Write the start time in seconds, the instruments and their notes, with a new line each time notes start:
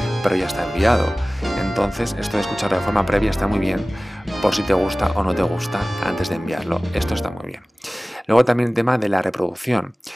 Already playing: trombone section C3 G#4, trumpet section C5 G5 G#5
0.00 upright bass A#2, trombone section G#3 C4 D4 A#4, ride
0.25 muted upright bass stroke, ride
0.39 upright bass D2, trombone section G#3 D4 F4, trumpet section D4 G#4 C5 F5, hi-hat pedal, ride
0.51 upright bass A#1
0.64 upright bass G#1, ride
0.77 upright bass D#2, trombone section A#3 D4 G4, trumpet section F4 A#4 D5 G5, ride
1.04 trombone section F3 C4 D4 G4
1.16 upright bass C2, hi-hat pedal, ride
1.41 trombone section F3 A#3 D4 F4 G4, grand piano G3 A#3 C4 D4 F4, trumpet section D4 G4 A#4 F5, snare, ride
1.46 trombone section C4
1.56 upright bass A#1
1.69 upright bass G1
1.81 upright bass D#1
1.94 upright bass G#1, trombone section F3 C4 D4 G4, hi-hat pedal, ride
2.19 trombone section G#3, trumpet section F4 A#4 D5 G#5, ride
2.33 upright bass G1, trombone section C#3 F3 A#3 C#4 G4, trumpet section G4 C#5 F5 A#5, ride
2.72 upright bass F1, trombone section A#3 C#4 F4, trumpet section C#4 G4 A#4 F5, hi-hat pedal, ride
2.97 trombone section G3 A#3 E4, trumpet section C4 G4 A#4 E5, ride
3.11 upright bass E1, ride
3.35 trombone section E3 A#3 C4 G4
3.49 upright bass G1, grand piano A#3 C4 D4 E4 G4, hi-hat pedal
3.63 snare
3.76 snare
3.88 upright bass G#1, kick, crash
4.25 upright bass A#1, snare, hi-hat pedal, ride
4.29 trombone section G#3 C4 D#4, trumpet section C4 F4 G#4 D#5
4.39 upright bass G#1
4.52 upright bass F1, snare, ride
4.64 upright bass C2, ride
4.69 trombone section D#3 G#3 D4, trumpet section C4 F4 G#4 D5
5.03 upright bass D#2, snare, hi-hat pedal, ride
5.28 trombone section D#3 G#3 C4, trumpet section G#3 D#4 F4 C5, grand piano A#3 C4 D4 F4 G#4
5.42 upright bass A#2, trombone section F3 D4 G#4, trumpet section C4 F4 G#4 D5, ride
5.81 upright bass G#2, snare, hi-hat pedal, ride
6.05 grand piano A#3 C4 D4 F4 G#4, muted upright bass stroke, ride
6.19 upright bass G2, floor tom
6.33 high tom
6.46 high tom
6.58 upright bass F2, snare, hi-hat pedal
6.71 snare
6.83 snare
6.96 upright bass D#2, trombone section D#3 A#3 D4 G4, grand piano A#3 C4 D4 F4 G4, trumpet section F4 A#4 D5 G5, kick, snare, crash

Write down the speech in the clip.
pero ya está enviado. Entonces, esto de escucharlo de forma previa está muy bien por si te gusta o no te gusta antes de enviarlo. Esto está muy bien. Luego también el tema de la reproducción.